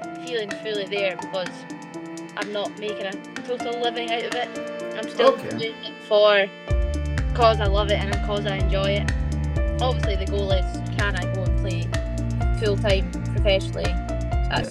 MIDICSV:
0, 0, Header, 1, 6, 480
1, 0, Start_track
1, 0, Key_signature, -1, "minor"
1, 0, Tempo, 476190
1, 997, Time_signature, 4, 2, 24, 8
1, 14754, End_track
2, 0, Start_track
2, 0, Title_t, "Felt piano"
2, 0, Program_c, 0, 0
2, 16, Note_on_c, 0, 77, 81
2, 491, Note_on_c, 0, 76, 92
2, 521, Note_off_c, 0, 77, 0
2, 969, Note_on_c, 0, 77, 86
2, 999, Note_off_c, 0, 76, 0
2, 1199, Note_on_c, 0, 81, 97
2, 1231, Note_off_c, 0, 77, 0
2, 1898, Note_off_c, 0, 81, 0
2, 2900, Note_on_c, 0, 74, 84
2, 3588, Note_off_c, 0, 74, 0
2, 3629, Note_on_c, 0, 77, 116
2, 4344, Note_on_c, 0, 76, 100
2, 4375, Note_off_c, 0, 77, 0
2, 4573, Note_off_c, 0, 76, 0
2, 4585, Note_on_c, 0, 74, 94
2, 5751, Note_off_c, 0, 74, 0
2, 6730, Note_on_c, 0, 74, 93
2, 7463, Note_on_c, 0, 79, 102
2, 7486, Note_off_c, 0, 74, 0
2, 8183, Note_on_c, 0, 77, 108
2, 8212, Note_off_c, 0, 79, 0
2, 8655, Note_on_c, 0, 76, 87
2, 8685, Note_off_c, 0, 77, 0
2, 9346, Note_off_c, 0, 76, 0
2, 9644, Note_on_c, 0, 74, 91
2, 10117, Note_on_c, 0, 76, 104
2, 10135, Note_off_c, 0, 74, 0
2, 10592, Note_on_c, 0, 77, 101
2, 10611, Note_off_c, 0, 76, 0
2, 11041, Note_off_c, 0, 77, 0
2, 11312, Note_on_c, 0, 74, 87
2, 12021, Note_on_c, 0, 76, 95
2, 12056, Note_off_c, 0, 74, 0
2, 12505, Note_on_c, 0, 77, 91
2, 12524, Note_off_c, 0, 76, 0
2, 13936, Note_off_c, 0, 77, 0
2, 13951, Note_on_c, 0, 77, 95
2, 14197, Note_on_c, 0, 76, 88
2, 14201, Note_off_c, 0, 77, 0
2, 14430, Note_on_c, 0, 77, 98
2, 14444, Note_off_c, 0, 76, 0
2, 14754, Note_off_c, 0, 77, 0
2, 14754, End_track
3, 0, Start_track
3, 0, Title_t, "Felt piano"
3, 0, Program_c, 1, 0
3, 36, Note_on_c, 1, 64, 75
3, 301, Note_off_c, 1, 64, 0
3, 515, Note_on_c, 1, 62, 75
3, 648, Note_off_c, 1, 62, 0
3, 754, Note_on_c, 1, 62, 68
3, 887, Note_off_c, 1, 62, 0
3, 993, Note_on_c, 1, 65, 80
3, 1126, Note_off_c, 1, 65, 0
3, 1239, Note_on_c, 1, 62, 73
3, 1371, Note_off_c, 1, 62, 0
3, 1471, Note_on_c, 1, 60, 71
3, 1605, Note_off_c, 1, 60, 0
3, 1711, Note_on_c, 1, 62, 72
3, 1845, Note_off_c, 1, 62, 0
3, 1957, Note_on_c, 1, 64, 85
3, 2221, Note_off_c, 1, 64, 0
3, 2431, Note_on_c, 1, 62, 79
3, 2565, Note_off_c, 1, 62, 0
3, 2672, Note_on_c, 1, 62, 71
3, 2805, Note_off_c, 1, 62, 0
3, 2915, Note_on_c, 1, 65, 80
3, 3048, Note_off_c, 1, 65, 0
3, 3158, Note_on_c, 1, 62, 79
3, 3290, Note_off_c, 1, 62, 0
3, 3399, Note_on_c, 1, 60, 78
3, 3530, Note_off_c, 1, 60, 0
3, 3637, Note_on_c, 1, 62, 74
3, 3769, Note_off_c, 1, 62, 0
3, 3870, Note_on_c, 1, 64, 86
3, 4136, Note_off_c, 1, 64, 0
3, 4351, Note_on_c, 1, 62, 78
3, 4485, Note_off_c, 1, 62, 0
3, 4595, Note_on_c, 1, 62, 76
3, 4728, Note_off_c, 1, 62, 0
3, 4843, Note_on_c, 1, 65, 86
3, 4973, Note_off_c, 1, 65, 0
3, 5075, Note_on_c, 1, 62, 84
3, 5208, Note_off_c, 1, 62, 0
3, 5315, Note_on_c, 1, 60, 81
3, 5448, Note_off_c, 1, 60, 0
3, 5561, Note_on_c, 1, 62, 79
3, 5692, Note_off_c, 1, 62, 0
3, 6760, Note_on_c, 1, 65, 84
3, 6891, Note_off_c, 1, 65, 0
3, 7004, Note_on_c, 1, 62, 83
3, 7134, Note_off_c, 1, 62, 0
3, 7235, Note_on_c, 1, 60, 83
3, 7368, Note_off_c, 1, 60, 0
3, 7472, Note_on_c, 1, 62, 83
3, 7606, Note_off_c, 1, 62, 0
3, 7715, Note_on_c, 1, 64, 92
3, 7979, Note_off_c, 1, 64, 0
3, 8193, Note_on_c, 1, 62, 84
3, 8326, Note_off_c, 1, 62, 0
3, 8431, Note_on_c, 1, 62, 78
3, 8565, Note_off_c, 1, 62, 0
3, 8674, Note_on_c, 1, 65, 92
3, 8807, Note_off_c, 1, 65, 0
3, 8911, Note_on_c, 1, 62, 88
3, 9045, Note_off_c, 1, 62, 0
3, 9149, Note_on_c, 1, 60, 82
3, 9283, Note_off_c, 1, 60, 0
3, 9394, Note_on_c, 1, 62, 76
3, 9527, Note_off_c, 1, 62, 0
3, 9636, Note_on_c, 1, 64, 91
3, 9901, Note_off_c, 1, 64, 0
3, 10118, Note_on_c, 1, 62, 79
3, 10250, Note_off_c, 1, 62, 0
3, 10356, Note_on_c, 1, 62, 82
3, 10489, Note_off_c, 1, 62, 0
3, 10593, Note_on_c, 1, 65, 85
3, 10726, Note_off_c, 1, 65, 0
3, 10828, Note_on_c, 1, 62, 87
3, 10962, Note_off_c, 1, 62, 0
3, 11067, Note_on_c, 1, 60, 83
3, 11202, Note_off_c, 1, 60, 0
3, 11311, Note_on_c, 1, 62, 77
3, 11445, Note_off_c, 1, 62, 0
3, 11554, Note_on_c, 1, 64, 93
3, 11819, Note_off_c, 1, 64, 0
3, 12040, Note_on_c, 1, 62, 84
3, 12171, Note_off_c, 1, 62, 0
3, 12279, Note_on_c, 1, 62, 79
3, 12411, Note_off_c, 1, 62, 0
3, 12522, Note_on_c, 1, 65, 88
3, 12653, Note_off_c, 1, 65, 0
3, 12764, Note_on_c, 1, 62, 84
3, 12894, Note_off_c, 1, 62, 0
3, 12998, Note_on_c, 1, 60, 80
3, 13130, Note_off_c, 1, 60, 0
3, 13246, Note_on_c, 1, 62, 83
3, 13376, Note_off_c, 1, 62, 0
3, 13484, Note_on_c, 1, 64, 91
3, 13746, Note_off_c, 1, 64, 0
3, 13965, Note_on_c, 1, 62, 84
3, 14095, Note_off_c, 1, 62, 0
3, 14206, Note_on_c, 1, 62, 82
3, 14335, Note_off_c, 1, 62, 0
3, 14447, Note_on_c, 1, 65, 86
3, 14577, Note_off_c, 1, 65, 0
3, 14688, Note_on_c, 1, 62, 86
3, 14754, Note_off_c, 1, 62, 0
3, 14754, End_track
4, 0, Start_track
4, 0, Title_t, "String quartet"
4, 0, Program_c, 2, 48
4, 0, Note_on_c, 2, 52, 73
4, 0, Note_on_c, 2, 53, 64
4, 0, Note_on_c, 2, 60, 67
4, 0, Note_on_c, 2, 62, 66
4, 0, Note_on_c, 2, 69, 80
4, 158, Note_off_c, 2, 60, 0
4, 2994, Note_on_c, 2, 58, 77
4, 3954, Note_off_c, 2, 52, 0
4, 6761, Note_off_c, 2, 58, 0
4, 7193, Note_on_c, 2, 52, 87
4, 10596, Note_off_c, 2, 53, 0
4, 10617, Note_on_c, 2, 53, 86
4, 10907, Note_on_c, 2, 58, 83
4, 12132, Note_off_c, 2, 52, 0
4, 14447, Note_off_c, 2, 58, 0
4, 14496, Note_on_c, 2, 57, 91
4, 14754, Note_off_c, 2, 53, 0
4, 14754, Note_off_c, 2, 57, 0
4, 14754, Note_off_c, 2, 62, 0
4, 14754, Note_off_c, 2, 69, 0
4, 14754, End_track
5, 0, Start_track
5, 0, Title_t, "Double bass section"
5, 0, Program_c, 3, 48
5, 0, Note_on_c, 3, 38, 75
5, 2892, Note_off_c, 3, 38, 0
5, 2911, Note_on_c, 3, 34, 88
5, 5794, Note_off_c, 3, 34, 0
5, 6760, Note_on_c, 3, 38, 96
5, 10575, Note_off_c, 3, 38, 0
5, 10596, Note_on_c, 3, 34, 101
5, 14413, Note_off_c, 3, 34, 0
5, 14445, Note_on_c, 3, 29, 91
5, 14754, Note_off_c, 3, 29, 0
5, 14754, End_track
6, 0, Start_track
6, 0, Title_t, "Drums"
6, 37, Note_on_c, 9, 42, 37
6, 138, Note_off_c, 9, 42, 0
6, 154, Note_on_c, 9, 42, 18
6, 255, Note_off_c, 9, 42, 0
6, 275, Note_on_c, 9, 42, 68
6, 376, Note_off_c, 9, 42, 0
6, 393, Note_on_c, 9, 42, 28
6, 494, Note_off_c, 9, 42, 0
6, 513, Note_on_c, 9, 26, 87
6, 513, Note_on_c, 9, 42, 36
6, 614, Note_off_c, 9, 26, 0
6, 614, Note_off_c, 9, 42, 0
6, 635, Note_on_c, 9, 42, 18
6, 736, Note_off_c, 9, 42, 0
6, 754, Note_on_c, 9, 42, 66
6, 855, Note_off_c, 9, 42, 0
6, 874, Note_on_c, 9, 42, 28
6, 975, Note_off_c, 9, 42, 0
6, 992, Note_on_c, 9, 42, 37
6, 1093, Note_off_c, 9, 42, 0
6, 1116, Note_on_c, 9, 42, 19
6, 1217, Note_off_c, 9, 42, 0
6, 1232, Note_on_c, 9, 42, 69
6, 1333, Note_off_c, 9, 42, 0
6, 1354, Note_on_c, 9, 42, 30
6, 1455, Note_off_c, 9, 42, 0
6, 1474, Note_on_c, 9, 26, 94
6, 1474, Note_on_c, 9, 42, 43
6, 1575, Note_off_c, 9, 26, 0
6, 1575, Note_off_c, 9, 42, 0
6, 1595, Note_on_c, 9, 42, 17
6, 1695, Note_off_c, 9, 42, 0
6, 1715, Note_on_c, 9, 42, 65
6, 1816, Note_off_c, 9, 42, 0
6, 1836, Note_on_c, 9, 42, 28
6, 1937, Note_off_c, 9, 42, 0
6, 1956, Note_on_c, 9, 42, 41
6, 2057, Note_off_c, 9, 42, 0
6, 2073, Note_on_c, 9, 42, 20
6, 2174, Note_off_c, 9, 42, 0
6, 2192, Note_on_c, 9, 42, 70
6, 2293, Note_off_c, 9, 42, 0
6, 2310, Note_on_c, 9, 42, 32
6, 2411, Note_off_c, 9, 42, 0
6, 2436, Note_on_c, 9, 26, 92
6, 2436, Note_on_c, 9, 42, 41
6, 2537, Note_off_c, 9, 26, 0
6, 2537, Note_off_c, 9, 42, 0
6, 2554, Note_on_c, 9, 42, 21
6, 2655, Note_off_c, 9, 42, 0
6, 2675, Note_on_c, 9, 42, 67
6, 2775, Note_off_c, 9, 42, 0
6, 2795, Note_on_c, 9, 42, 30
6, 2896, Note_off_c, 9, 42, 0
6, 2911, Note_on_c, 9, 42, 40
6, 3011, Note_off_c, 9, 42, 0
6, 3033, Note_on_c, 9, 42, 21
6, 3133, Note_off_c, 9, 42, 0
6, 3149, Note_on_c, 9, 42, 74
6, 3250, Note_off_c, 9, 42, 0
6, 3271, Note_on_c, 9, 42, 32
6, 3372, Note_off_c, 9, 42, 0
6, 3391, Note_on_c, 9, 26, 93
6, 3391, Note_on_c, 9, 42, 45
6, 3492, Note_off_c, 9, 26, 0
6, 3492, Note_off_c, 9, 42, 0
6, 3510, Note_on_c, 9, 42, 19
6, 3611, Note_off_c, 9, 42, 0
6, 3628, Note_on_c, 9, 42, 72
6, 3729, Note_off_c, 9, 42, 0
6, 3755, Note_on_c, 9, 42, 31
6, 3856, Note_off_c, 9, 42, 0
6, 3870, Note_on_c, 9, 42, 41
6, 3971, Note_off_c, 9, 42, 0
6, 3995, Note_on_c, 9, 42, 20
6, 4095, Note_off_c, 9, 42, 0
6, 4115, Note_on_c, 9, 42, 74
6, 4216, Note_off_c, 9, 42, 0
6, 4235, Note_on_c, 9, 42, 32
6, 4336, Note_off_c, 9, 42, 0
6, 4355, Note_on_c, 9, 26, 99
6, 4355, Note_on_c, 9, 42, 43
6, 4455, Note_off_c, 9, 26, 0
6, 4455, Note_off_c, 9, 42, 0
6, 4473, Note_on_c, 9, 42, 20
6, 4574, Note_off_c, 9, 42, 0
6, 4592, Note_on_c, 9, 42, 70
6, 4692, Note_off_c, 9, 42, 0
6, 4711, Note_on_c, 9, 42, 31
6, 4812, Note_off_c, 9, 42, 0
6, 4835, Note_on_c, 9, 42, 44
6, 4936, Note_off_c, 9, 42, 0
6, 4953, Note_on_c, 9, 42, 22
6, 5054, Note_off_c, 9, 42, 0
6, 5072, Note_on_c, 9, 42, 75
6, 5173, Note_off_c, 9, 42, 0
6, 5191, Note_on_c, 9, 42, 32
6, 5292, Note_off_c, 9, 42, 0
6, 5315, Note_on_c, 9, 26, 90
6, 5315, Note_on_c, 9, 42, 47
6, 5415, Note_off_c, 9, 26, 0
6, 5415, Note_off_c, 9, 42, 0
6, 5428, Note_on_c, 9, 42, 21
6, 5529, Note_off_c, 9, 42, 0
6, 5552, Note_on_c, 9, 42, 78
6, 5653, Note_off_c, 9, 42, 0
6, 5674, Note_on_c, 9, 42, 30
6, 5774, Note_off_c, 9, 42, 0
6, 6759, Note_on_c, 9, 36, 112
6, 6759, Note_on_c, 9, 42, 43
6, 6860, Note_off_c, 9, 36, 0
6, 6860, Note_off_c, 9, 42, 0
6, 6876, Note_on_c, 9, 42, 21
6, 6976, Note_off_c, 9, 42, 0
6, 6994, Note_on_c, 9, 42, 74
6, 7095, Note_off_c, 9, 42, 0
6, 7112, Note_on_c, 9, 42, 30
6, 7213, Note_off_c, 9, 42, 0
6, 7235, Note_on_c, 9, 26, 105
6, 7235, Note_on_c, 9, 42, 43
6, 7238, Note_on_c, 9, 36, 107
6, 7336, Note_off_c, 9, 26, 0
6, 7336, Note_off_c, 9, 42, 0
6, 7339, Note_off_c, 9, 36, 0
6, 7357, Note_on_c, 9, 42, 20
6, 7458, Note_off_c, 9, 42, 0
6, 7477, Note_on_c, 9, 42, 72
6, 7578, Note_off_c, 9, 42, 0
6, 7599, Note_on_c, 9, 42, 30
6, 7699, Note_off_c, 9, 42, 0
6, 7715, Note_on_c, 9, 42, 42
6, 7717, Note_on_c, 9, 36, 101
6, 7816, Note_off_c, 9, 42, 0
6, 7818, Note_off_c, 9, 36, 0
6, 7839, Note_on_c, 9, 42, 20
6, 7940, Note_off_c, 9, 42, 0
6, 7955, Note_on_c, 9, 42, 74
6, 8055, Note_off_c, 9, 42, 0
6, 8077, Note_on_c, 9, 42, 31
6, 8178, Note_off_c, 9, 42, 0
6, 8196, Note_on_c, 9, 26, 97
6, 8196, Note_on_c, 9, 42, 42
6, 8197, Note_on_c, 9, 36, 107
6, 8297, Note_off_c, 9, 26, 0
6, 8297, Note_off_c, 9, 42, 0
6, 8298, Note_off_c, 9, 36, 0
6, 8318, Note_on_c, 9, 42, 21
6, 8419, Note_off_c, 9, 42, 0
6, 8436, Note_on_c, 9, 42, 69
6, 8537, Note_off_c, 9, 42, 0
6, 8554, Note_on_c, 9, 42, 32
6, 8655, Note_off_c, 9, 42, 0
6, 8673, Note_on_c, 9, 42, 46
6, 8677, Note_on_c, 9, 36, 113
6, 8773, Note_off_c, 9, 42, 0
6, 8778, Note_off_c, 9, 36, 0
6, 8792, Note_on_c, 9, 42, 22
6, 8893, Note_off_c, 9, 42, 0
6, 8910, Note_on_c, 9, 42, 81
6, 9011, Note_off_c, 9, 42, 0
6, 9034, Note_on_c, 9, 42, 32
6, 9135, Note_off_c, 9, 42, 0
6, 9157, Note_on_c, 9, 26, 109
6, 9157, Note_on_c, 9, 42, 44
6, 9158, Note_on_c, 9, 36, 107
6, 9258, Note_off_c, 9, 26, 0
6, 9258, Note_off_c, 9, 42, 0
6, 9259, Note_off_c, 9, 36, 0
6, 9275, Note_on_c, 9, 42, 21
6, 9376, Note_off_c, 9, 42, 0
6, 9395, Note_on_c, 9, 42, 76
6, 9496, Note_off_c, 9, 42, 0
6, 9516, Note_on_c, 9, 42, 33
6, 9617, Note_off_c, 9, 42, 0
6, 9638, Note_on_c, 9, 36, 100
6, 9638, Note_on_c, 9, 42, 44
6, 9739, Note_off_c, 9, 36, 0
6, 9739, Note_off_c, 9, 42, 0
6, 9758, Note_on_c, 9, 42, 20
6, 9858, Note_off_c, 9, 42, 0
6, 9871, Note_on_c, 9, 42, 74
6, 9972, Note_off_c, 9, 42, 0
6, 9992, Note_on_c, 9, 42, 33
6, 10093, Note_off_c, 9, 42, 0
6, 10113, Note_on_c, 9, 26, 100
6, 10113, Note_on_c, 9, 42, 41
6, 10118, Note_on_c, 9, 36, 101
6, 10214, Note_off_c, 9, 26, 0
6, 10214, Note_off_c, 9, 42, 0
6, 10218, Note_off_c, 9, 36, 0
6, 10232, Note_on_c, 9, 42, 21
6, 10333, Note_off_c, 9, 42, 0
6, 10353, Note_on_c, 9, 42, 75
6, 10453, Note_off_c, 9, 42, 0
6, 10469, Note_on_c, 9, 42, 32
6, 10570, Note_off_c, 9, 42, 0
6, 10586, Note_on_c, 9, 42, 46
6, 10597, Note_on_c, 9, 36, 117
6, 10687, Note_off_c, 9, 42, 0
6, 10698, Note_off_c, 9, 36, 0
6, 10708, Note_on_c, 9, 42, 24
6, 10809, Note_off_c, 9, 42, 0
6, 10830, Note_on_c, 9, 42, 81
6, 10931, Note_off_c, 9, 42, 0
6, 10952, Note_on_c, 9, 42, 34
6, 11053, Note_off_c, 9, 42, 0
6, 11077, Note_on_c, 9, 26, 105
6, 11077, Note_on_c, 9, 42, 46
6, 11078, Note_on_c, 9, 36, 102
6, 11178, Note_off_c, 9, 26, 0
6, 11178, Note_off_c, 9, 42, 0
6, 11179, Note_off_c, 9, 36, 0
6, 11195, Note_on_c, 9, 42, 20
6, 11296, Note_off_c, 9, 42, 0
6, 11311, Note_on_c, 9, 42, 77
6, 11412, Note_off_c, 9, 42, 0
6, 11436, Note_on_c, 9, 42, 31
6, 11537, Note_off_c, 9, 42, 0
6, 11553, Note_on_c, 9, 42, 43
6, 11558, Note_on_c, 9, 36, 113
6, 11654, Note_off_c, 9, 42, 0
6, 11659, Note_off_c, 9, 36, 0
6, 11673, Note_on_c, 9, 42, 22
6, 11773, Note_off_c, 9, 42, 0
6, 11799, Note_on_c, 9, 42, 73
6, 11900, Note_off_c, 9, 42, 0
6, 11916, Note_on_c, 9, 42, 33
6, 12017, Note_off_c, 9, 42, 0
6, 12038, Note_on_c, 9, 26, 99
6, 12038, Note_on_c, 9, 36, 112
6, 12038, Note_on_c, 9, 42, 44
6, 12139, Note_off_c, 9, 26, 0
6, 12139, Note_off_c, 9, 36, 0
6, 12139, Note_off_c, 9, 42, 0
6, 12158, Note_on_c, 9, 42, 21
6, 12258, Note_off_c, 9, 42, 0
6, 12275, Note_on_c, 9, 42, 77
6, 12376, Note_off_c, 9, 42, 0
6, 12403, Note_on_c, 9, 42, 33
6, 12504, Note_off_c, 9, 42, 0
6, 12518, Note_on_c, 9, 36, 110
6, 12520, Note_on_c, 9, 42, 43
6, 12618, Note_off_c, 9, 36, 0
6, 12621, Note_off_c, 9, 42, 0
6, 12643, Note_on_c, 9, 42, 22
6, 12743, Note_off_c, 9, 42, 0
6, 12760, Note_on_c, 9, 42, 83
6, 12861, Note_off_c, 9, 42, 0
6, 12880, Note_on_c, 9, 42, 30
6, 12980, Note_off_c, 9, 42, 0
6, 12999, Note_on_c, 9, 36, 112
6, 13000, Note_on_c, 9, 26, 104
6, 13000, Note_on_c, 9, 42, 47
6, 13100, Note_off_c, 9, 36, 0
6, 13101, Note_off_c, 9, 26, 0
6, 13101, Note_off_c, 9, 42, 0
6, 13120, Note_on_c, 9, 42, 21
6, 13221, Note_off_c, 9, 42, 0
6, 13239, Note_on_c, 9, 42, 72
6, 13340, Note_off_c, 9, 42, 0
6, 13361, Note_on_c, 9, 42, 31
6, 13462, Note_off_c, 9, 42, 0
6, 13480, Note_on_c, 9, 36, 107
6, 13484, Note_on_c, 9, 42, 44
6, 13581, Note_off_c, 9, 36, 0
6, 13584, Note_off_c, 9, 42, 0
6, 13601, Note_on_c, 9, 42, 21
6, 13702, Note_off_c, 9, 42, 0
6, 13720, Note_on_c, 9, 42, 72
6, 13821, Note_off_c, 9, 42, 0
6, 13842, Note_on_c, 9, 42, 33
6, 13943, Note_off_c, 9, 42, 0
6, 13961, Note_on_c, 9, 26, 90
6, 13961, Note_on_c, 9, 36, 105
6, 13961, Note_on_c, 9, 42, 43
6, 14062, Note_off_c, 9, 26, 0
6, 14062, Note_off_c, 9, 36, 0
6, 14062, Note_off_c, 9, 42, 0
6, 14080, Note_on_c, 9, 42, 20
6, 14181, Note_off_c, 9, 42, 0
6, 14202, Note_on_c, 9, 42, 72
6, 14303, Note_off_c, 9, 42, 0
6, 14324, Note_on_c, 9, 42, 33
6, 14425, Note_off_c, 9, 42, 0
6, 14443, Note_on_c, 9, 36, 108
6, 14445, Note_on_c, 9, 42, 44
6, 14544, Note_off_c, 9, 36, 0
6, 14546, Note_off_c, 9, 42, 0
6, 14563, Note_on_c, 9, 42, 22
6, 14664, Note_off_c, 9, 42, 0
6, 14682, Note_on_c, 9, 42, 75
6, 14754, Note_off_c, 9, 42, 0
6, 14754, End_track
0, 0, End_of_file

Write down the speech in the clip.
feeling's fully there because I'm not making a total living out of it. I'm still okay. doing it for cause I love it and cause I enjoy it. Obviously, the goal is can I go and play full time professionally at yeah.